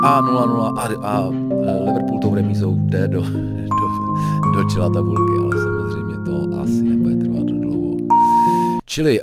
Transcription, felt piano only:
0.03 C3
0.40 A3
0.76 C4
1.13 C3
1.50 G3 D5
1.68 E5
1.87 C4 G5
2.23 G#2
2.61 D#3
2.97 C4
3.35 D#4
4.08 D#3
4.45 G#2
4.82 F3
5.18 F4
5.54 G#4
6.26 F3
6.64 A#2
7.00 F3
7.37 D4
7.73 F4
8.46 F3

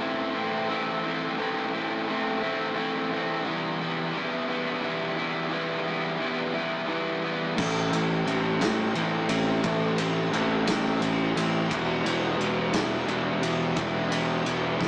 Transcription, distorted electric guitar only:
Already playing: A2
0.00 E3 A3 C4 E4
0.34 A3 C4 E4
0.68 E3 A3 C4 E4
1.03 A3 C4 E4
1.37 A2 E3 A3 C4 E4
1.72 A3 C4 E4
2.07 E3 A3 C4 E4
2.41 A3 C4 E4
2.75 E3 A3 C4 E4
3.10 A3 C4 E4
3.44 E3 G3 B3 E4
3.79 G3 B3 E4
4.13 E3 G3 B3 E4
4.48 G3 B3 E4
4.81 E3 G3 B3 E4
5.17 G3 B3 E4
5.49 E3 G3 B3 E4
5.84 G3 B3 E4
6.18 E3 G3 B3 E4
6.54 G3 B3 E4
6.88 E3 G3 B3 E4
7.21 G3 B3 E4
7.56 A2 E3 A3 C4 E4
7.90 A3 C4 E4
8.25 E3 A3 C4 E4
8.59 A3 C4 E4
8.94 E3 A3 C4 E4
9.28 A3 C4 E4
9.61 A2 E3 A3 C4 E4
9.97 A3 C4 E4
10.31 E3 A3 C4 E4
10.66 A3 C4 E4
10.99 E3 A3 C4 E4
11.34 A3 C4 E4
11.69 E3 G3 B3 E4
12.03 G3 B3 E4
12.38 E3 G3 B3 E4
12.72 G3 B3 E4
13.07 E3 G3 B3 E4
13.41 G3 B3 E4
13.76 E3 G3 B3 E4
14.10 G3 B3 E4
14.44 E3 G3 B3 E4
14.80 G3 B3 E4

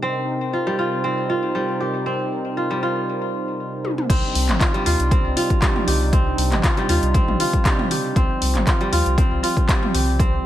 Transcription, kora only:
0.03 C4
0.53 F4
0.67 G3
0.79 F4
1.04 C4
1.30 F4
1.55 G3
1.81 G4
2.06 C4
2.57 F4
2.71 G3
2.83 F4
4.10 C4
4.61 F4
4.74 G3
4.86 F4
5.12 C4
5.37 F4
5.62 G3
5.88 G4
6.13 C4
6.64 F4
6.78 G3
6.90 F4
7.15 C4
7.40 F4
7.66 G3
7.91 G4
8.16 C4
8.67 F4
8.81 G3
8.92 F4
9.18 C4
9.43 F4
9.68 G3
9.94 G4
10.19 C4

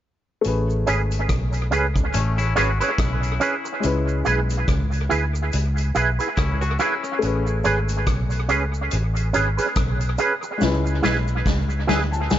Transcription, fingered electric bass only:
0.46 A1
0.88 G#1
1.30 B1
1.73 C#2
2.15 A1
2.57 G#1
2.99 B1
3.85 C#2
4.27 B1
4.69 C#2
5.11 D2
5.54 C#2
5.96 B1
6.38 C#2
7.23 A1
7.66 G#1
8.08 B1
8.51 C#2
8.93 A1
9.36 G#1
9.77 B1
10.62 C#2
11.05 B1
11.47 C#2
11.89 D2
12.32 C#2

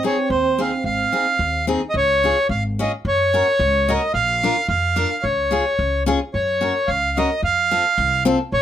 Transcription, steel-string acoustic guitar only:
0.03 C4 D#4 G#4
0.58 C4 D#4 G#4
1.12 C4 D#4 G#4
1.67 C4 D#4 G#4
2.24 C#4 F4 G#4
2.79 C#4 F4 G#4
3.34 C#4 F#4 A#4
3.88 C#4 F#4 A#4
4.43 D4 F4 A#4
4.96 D4 F4 A#4
5.51 C#4 F4 G#4
6.06 C#4 F4 G#4
6.61 C#4 F#4 A#4
7.17 C#4 F#4 A#4
7.71 C4 F4 A4
8.25 C4 F4 A4

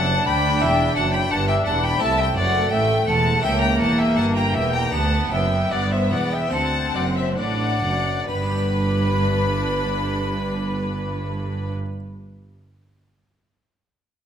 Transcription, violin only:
Already playing: F#5
0.27 G5
0.62 E5
0.96 F#5
1.13 G5
1.31 F#5
1.48 E5
1.66 F#5
1.83 G5
2.00 E5
2.18 E5
2.35 D5
2.71 E5
3.07 F#5
3.43 E5
3.61 G5
3.79 F#5
3.98 E5
4.16 F#5
4.35 G5
4.54 E5
4.73 G5
4.93 F#5
5.32 E5
5.71 D5
5.92 C5
6.12 D5
6.33 E5
6.53 F#5
6.95 D5
7.18 C5
7.39 D5
8.29 B4

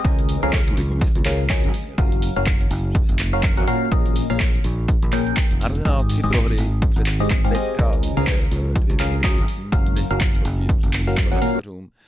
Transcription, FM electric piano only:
0.05 C#3 C#4 G#4 A#4 D#5
0.43 C#3 C#4 G#4 A#4 F5
1.26 C#3 C#4 G#4 A#4 F5
1.50 F#3 C#4 G#4 A#4 D#5
1.98 F#3 C#4 F#4 A#4 F5
2.36 F#3 C#4 F#4 A#4 F5
3.33 F#3 C#4 F#4 A#4 F5
3.57 F#3 C#4 F#4 A#4 F#5
3.67 A#2 C#4 F#4 A#4 F5
3.92 A#2 C#4 G#4 A#4 D#5
4.30 A#2 C#4 G#4 A#4 F5
5.13 A#2 C#4 G#4 A#4 G5
5.85 G#2 C4 G4 G#4 D#5
6.23 G#2 C4 G4 G#4 D#5
7.20 G#2 C4 G4 G#4 D#5
7.44 G#2 C4 G4 G#4 F5
7.55 C4 G4 G#4 D#5
7.79 C#3 C#4 G#4 A#4 D#5
8.17 C#3 C#4 G#4 A#4 F5
9.00 C#3 C#4 G#4 A#4 F5
9.24 F#3 C#4 G#4 A#4 D#5
9.72 F#3 C#4 F#4 A#4 F5
10.11 F#3 C#4 F#4 A#4 F5
11.07 F#3 C#4 F#4 A#4 F5
11.32 F#3 C#4 F#4 A#4 F#5
11.42 A#2 C#4 F#4 A#4 F5

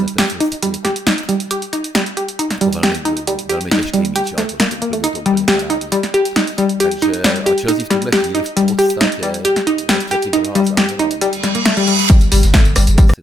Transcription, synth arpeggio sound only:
0.18 G4
0.40 D#4
0.62 G3
0.84 G4
1.07 D#4
1.29 G3
1.51 G4
1.73 D#4
1.95 G3
2.17 G4
2.39 D#4
2.61 G3
2.83 G4
3.05 D#4
3.27 G3
3.49 G4
3.71 D#4
3.93 G3
4.16 G4
4.38 A3
4.60 A#3
4.82 A#3
4.93 A3
5.04 D#4
5.26 G3
5.48 G4
5.70 D#4
5.92 G3
6.14 G4
6.36 D#4
6.58 G3
6.80 G4
7.02 D#4
7.24 G3
7.46 G4
7.68 D#4
7.90 G3
8.12 G4
8.35 D#4
8.57 G3
8.79 G4
9.01 D#4
9.23 G3
9.45 G4
9.67 D#4
9.89 G3
10.11 G4
10.33 D#4
10.55 G3
10.77 G4
10.99 D#4
11.21 G3
11.43 G3
11.55 A#3
11.66 A3
11.77 G3
11.88 G3
12.10 G3
12.32 G3
12.54 A3
12.76 G3
12.98 G3

